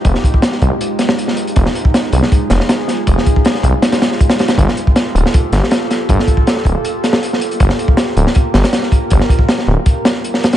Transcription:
Already playing: ambient pad G#3 D#4 F4 G4
0.05 detuned saw bass F1, kick, closed hi-hat
0.15 snare
0.24 kick, closed hi-hat
0.34 kick
0.42 snare, closed hi-hat
0.52 snare
0.62 detuned saw bass C2, kick, closed hi-hat
0.81 closed hi-hat
0.99 snare, closed hi-hat
1.09 snare
1.19 closed hi-hat
1.28 snare
1.37 closed hi-hat
1.47 closed hi-hat
1.56 detuned saw bass F1, ambient pad G#4, kick, closed hi-hat
1.66 snare
1.75 closed hi-hat
1.85 kick
1.94 snare, closed hi-hat
2.13 detuned saw bass C2, closed hi-hat
2.22 snare
2.32 kick, closed hi-hat
2.50 detuned saw bass F1, snare, closed hi-hat
2.60 snare
2.69 snare, closed hi-hat
2.88 snare, closed hi-hat
3.07 detuned saw bass F1, kick, closed hi-hat
3.18 snare
3.26 kick, closed hi-hat
3.36 kick
3.45 snare, closed hi-hat
3.54 snare
3.63 detuned saw bass C2, kick, closed hi-hat
3.82 snare, closed hi-hat
3.92 snare, closed hi-hat
4.02 snare, closed hi-hat
4.11 snare
4.21 kick, closed hi-hat
4.30 snare, closed hi-hat
4.39 snare, closed hi-hat
4.48 snare, closed hi-hat
4.58 detuned saw bass G1, ambient pad A#3 G4 A4, kick, closed hi-hat
4.68 snare
4.77 closed hi-hat
4.87 kick
4.96 snare, closed hi-hat
5.15 detuned saw bass D1, closed hi-hat
5.26 snare
5.34 kick, closed hi-hat
5.52 detuned saw bass G1, snare, closed hi-hat
5.63 snare
5.71 snare, closed hi-hat
5.91 snare, closed hi-hat
6.09 detuned saw bass G1, kick, closed hi-hat
6.19 snare
6.27 kick, closed hi-hat
6.37 kick
6.47 snare, closed hi-hat
6.56 snare
6.65 detuned saw bass D1, kick, closed hi-hat
6.85 closed hi-hat
7.04 snare, closed hi-hat
7.13 snare
7.23 closed hi-hat
7.33 snare
7.41 closed hi-hat
7.51 closed hi-hat
7.60 detuned saw bass G1, ambient pad A#4, kick, closed hi-hat
7.69 snare
7.79 closed hi-hat
7.88 kick
7.97 snare, closed hi-hat
8.17 detuned saw bass D1, closed hi-hat
8.27 snare
8.35 kick, closed hi-hat
8.54 detuned saw bass G1, snare, closed hi-hat
8.64 snare, closed hi-hat
8.73 snare, closed hi-hat
8.83 snare
8.92 kick, closed hi-hat
9.10 detuned saw bass G1, kick, closed hi-hat
9.20 snare
9.29 kick, closed hi-hat
9.39 kick
9.49 snare, closed hi-hat
9.58 snare
9.67 detuned saw bass D1
9.86 kick, closed hi-hat
10.05 snare, closed hi-hat
10.24 closed hi-hat
10.34 snare
10.43 snare, closed hi-hat
10.53 closed hi-hat

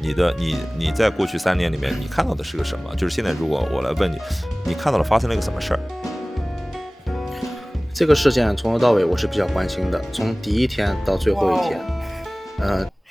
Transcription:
Already playing: upright bass B1
0.02 upright piano A#4, high conga, shaker
0.18 kick, high conga, shaker
0.28 upright piano C#5
0.38 ride, shaker
0.51 upright piano D#5, snare, hi-hat pedal, ride, shaker
0.73 shaker
0.85 upright piano G#3 C#4 D#4 F5, kick, low conga, shaker
1.06 ride, shaker
1.20 upright piano F#5, ride, shaker
1.40 upright piano D#5, shaker
1.55 upright bass B1, kick, shaker
1.75 snare, ride, high conga, shaker
1.89 upright bass G#1, snare, hi-hat pedal, ride, shaker
2.10 shaker
2.23 upright bass E2, kick, high conga, low conga, shaker
2.44 snare, ride, shaker
2.58 upright bass D#2, upright piano G3 C#4 F4, kick, ride, shaker
2.78 high conga, shaker
2.93 kick, high conga, shaker
3.13 ride, shaker
3.27 snare, hi-hat pedal, ride, low conga, shaker
3.47 shaker
3.61 upright piano G3 C#4 F4 C#5, kick, low conga, shaker
3.81 ride, shaker
3.96 upright piano F5, kick, ride, shaker
4.16 upright piano D#5, snare, shaker
4.30 upright bass F2, kick, shaker
4.43 upright piano B4
4.51 upright bass G2, ride, high conga, shaker
4.65 upright bass D#2, tenor saxophone C#4, upright piano C#5, snare, hi-hat pedal, ride, shaker
4.85 shaker
4.99 upright bass A1, tenor saxophone D#4, kick, high conga, low conga, shaker
5.19 kick, ride, shaker
5.34 upright bass G#1, upright piano F#3 A#3 B3 C#4 G#4, tenor saxophone D#4, kick, ride, shaker
5.54 high conga, shaker
5.69 kick, high conga, shaker
5.89 tenor saxophone F#4, ride, shaker
6.03 upright piano F#3 A#3 B3 C#4 D#4, snare, hi-hat pedal, ride, low conga, shaker
6.24 shaker
6.37 upright bass F#1, tenor saxophone F4, kick, low conga, shaker
6.58 ride, shaker
6.71 tenor saxophone F#4, ride, shaker
6.92 shaker
7.06 upright bass F#1, upright piano F#3 B3 C#4 A#4, tenor saxophone F#4, kick, shaker
7.14 upright piano B4
7.25 ride, high conga, shaker
7.41 snare, hi-hat pedal, ride, shaker
7.61 shaker
7.75 upright bass A#1, kick, low conga, shaker
7.96 snare, ride, shaker
8.10 upright bass G1, upright piano G3 A#3 D4 F4 A4, kick, ride, shaker
8.30 high conga, shaker
8.45 kick, high conga, shaker
8.64 ride, shaker
8.79 upright piano D3 G3 A#3 F4 G4, tenor saxophone D4, snare, hi-hat pedal, ride, low conga, shaker
8.87 upright piano A4
9.00 shaker
9.09 upright bass A1, tenor saxophone C4, kick
9.15 tenor saxophone C#4, low conga, shaker
9.33 snare, ride, shaker
9.48 upright bass F#1, upright piano F#3 A#3 D#4 E4 G#4, kick, ride, shaker
9.68 muted upright bass stroke, shaker
9.82 upright bass A#1, upright piano F#3 A#3 D#4 E4 G#4, kick, shaker
10.02 ride, high conga, shaker
10.17 upright bass G#1, snare, hi-hat pedal, ride, shaker
10.37 shaker
10.51 upright bass F#1, kick, low conga, shaker
10.71 ride, shaker
10.86 upright bass F1, upright piano F3 A3 C4 E4 A4, kick, ride, shaker
11.06 high conga, shaker
11.21 kick, high conga, shaker
11.40 ride, shaker
11.55 upright piano F3 A3 C4 E4 G#4, tenor saxophone E4, snare, hi-hat pedal, ride, low conga, shaker
11.63 upright piano A4
11.75 tenor saxophone E4, shaker
11.88 upright bass E1, kick, low conga, shaker
12.09 ride, shaker
12.23 tenor saxophone A4, ride, shaker
12.44 snare, shaker
12.58 upright bass F1, upright piano F3 A3 C4 B4 E5, tenor saxophone F4, kick, shaker
12.78 ride, high conga, shaker

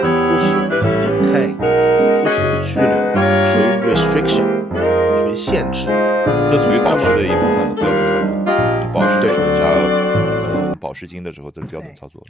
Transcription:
0.03 grand piano E2, saxophone section B3 E4 G4 C#5
0.41 grand piano E3 G3 D4
0.70 saxophone section G3 D4 E4 B4
0.80 grand piano A1, saxophone section G3 C#4 E4 G4 A4
1.06 saxophone section E3 B3 C#4 G4
1.20 grand piano G3 A3 B3 C#4
1.59 grand piano B1, saxophone section G#3 D#4 F#4 A#4
1.98 grand piano G#3 B3 C#4 D#4
2.25 saxophone section C#4 F#4 G#4 D#5
2.37 grand piano F#1
2.75 grand piano G#3 B3 C#4 D#4, saxophone section G#3 D#4 F#4 B4
3.14 grand piano G2, saxophone section A#3 F4 G4 C#5
3.53 grand piano G3 A#3 F4
3.81 saxophone section G3 C#4 F4 A#4
3.92 grand piano C2 E3, saxophone section E3 A#3 C4 G#4
4.20 saxophone section E3 A#3 C4 G4
4.31 grand piano G#3 A#3 C4 E4
4.71 grand piano F2, saxophone section G#3 D#4 F4 A#4
5.09 grand piano G#3 D#4 F4
5.47 grand piano C2 C3
5.86 grand piano G#3 D#4 F4, saxophone section G#3 D#4 F4 C5
6.26 grand piano A#1 D3, saxophone section B3 F4 G#4 D5
6.63 grand piano G#3 A#3 B3 D4
6.90 saxophone section G#3 D4 F4 B4
7.03 grand piano F1 F2, saxophone section G#3 D4 F4 A#4
7.28 saxophone section F3 B3 D4 G#4
7.41 grand piano G#3 A#3 B3 D4
7.77 grand piano D#2, saxophone section A4
7.82 saxophone section G3 D4 F4 A#4
8.20 grand piano F3 G3 D4 D#4
8.46 saxophone section A#3 F4 G4 D#5
8.58 grand piano A#1
8.96 grand piano F3 G3 D4 D#4, saxophone section G#3 D4 C5
9.01 saxophone section F4
9.27 saxophone section C4 F#4 A4 D5
9.37 grand piano D2 F#3
9.74 grand piano F#3 C4 D4
10.14 grand piano A1
10.53 grand piano F#3 C4 D4

